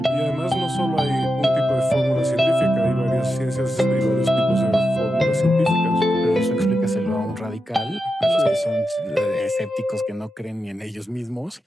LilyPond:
<<
  \new Staff \with { instrumentName = "Clean electric guitar" } { \time 4/4 \key c \major \tempo 4 = 128 e''4 g''4 g''4 e''4 | d''4 e''2 r4 | c''4 e''4 e''4 c''4 | a''8. a'8. b'2 r8 |
r8 g''4 e''8 d''4. c''8~ | c''4. r2 r8 | }
  \new Staff \with { instrumentName = "Steel-string acoustic guitar" } { \time 4/4 \key c \major << { c'8 e'8 g'4. c''8 g'8 c''8 | r8 e'8 g'4. c''8 g'8 c''8 | <g e' g'>8 e'8 g'4. c''4. | <a c' f' a'>8 c'8 f'4 r8 g'4. |
r1 | r1 | } \\ { c4. g8 c2 | c4. g8 c2 | c4. g8 c4 d8 e8 | f4. a8 g4 a8 b8 |
r1 | r1 | } >> }
>>